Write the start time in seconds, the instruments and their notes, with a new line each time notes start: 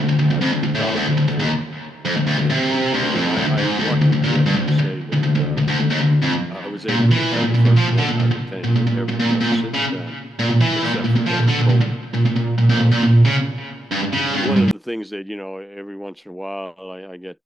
0.09 distorted electric guitar D2
0.19 distorted electric guitar D2
0.31 distorted electric guitar D2
0.41 distorted electric guitar F2
0.53 distorted electric guitar D2
0.63 distorted electric guitar D2
0.75 distorted electric guitar A2
0.96 distorted electric guitar D2
1.07 distorted electric guitar D2
1.17 distorted electric guitar D2
1.28 distorted electric guitar D2
1.40 distorted electric guitar D#2
2.05 distorted electric guitar F2
2.17 distorted electric guitar D2
2.27 distorted electric guitar D2
2.39 distorted electric guitar D2
2.50 distorted electric guitar C3
2.94 distorted electric guitar D2
3.15 distorted electric guitar F2
3.36 distorted electric guitar D2
3.47 distorted electric guitar D2
3.58 distorted electric guitar G#2
3.80 distorted electric guitar D2
3.90 distorted electric guitar D2
4.01 distorted electric guitar D2
4.12 distorted electric guitar D2
4.24 distorted electric guitar A#2
4.35 distorted electric guitar D2
4.46 distorted electric guitar G2
4.57 distorted electric guitar D2
4.68 distorted electric guitar D2
4.79 muted distorted electric guitar stroke
5.13 distorted electric guitar D2
5.23 distorted electric guitar D2
5.35 distorted electric guitar D2
5.58 distorted electric guitar D2
5.68 distorted electric guitar D2
5.80 distorted electric guitar D2
5.90 distorted electric guitar D#2
6.01 distorted electric guitar D2
6.22 distorted electric guitar F2
6.89 distorted electric guitar A#2
6.99 distorted electric guitar A#2
7.11 distorted electric guitar E3
7.32 distorted electric guitar A#2
7.43 distorted electric guitar A#2
7.54 distorted electric guitar A#2
7.65 distorted electric guitar A#2
7.76 distorted electric guitar F3
7.87 distorted electric guitar A#2
7.98 distorted electric guitar D3
8.09 distorted electric guitar A#2
8.20 distorted electric guitar A#2
8.31 muted distorted electric guitar stroke
8.64 distorted electric guitar A#2
8.76 distorted electric guitar A#2
8.87 distorted electric guitar A#2
9.09 distorted electric guitar A#2
9.19 distorted electric guitar A#2
9.31 distorted electric guitar A#2
9.40 distorted electric guitar A#2
9.52 distorted electric guitar A#2
9.74 distorted electric guitar C#3
10.39 distorted electric guitar A#2
10.50 distorted electric guitar A#2
10.61 distorted electric guitar E3
10.82 distorted electric guitar A#2
10.93 distorted electric guitar A#2
11.04 distorted electric guitar A#2
11.16 distorted electric guitar A#2
11.26 distorted electric guitar F3
11.37 distorted electric guitar A#2
11.48 distorted electric guitar D3
11.58 distorted electric guitar A#2
11.70 distorted electric guitar A#2
11.81 muted distorted electric guitar stroke
12.14 distorted electric guitar A#2
12.26 distorted electric guitar A#2
12.36 distorted electric guitar A#2
12.58 distorted electric guitar A#2
12.70 distorted electric guitar A#2
12.80 distorted electric guitar A#2
12.91 distorted electric guitar A#2
13.03 distorted electric guitar A#2
13.25 distorted electric guitar C#3
13.92 distorted electric guitar G2
14.03 distorted electric guitar G2
14.13 distorted electric guitar C#3
14.34 distorted electric guitar G2
14.46 distorted electric guitar G2
14.56 distorted electric guitar G2
14.68 distorted electric guitar G2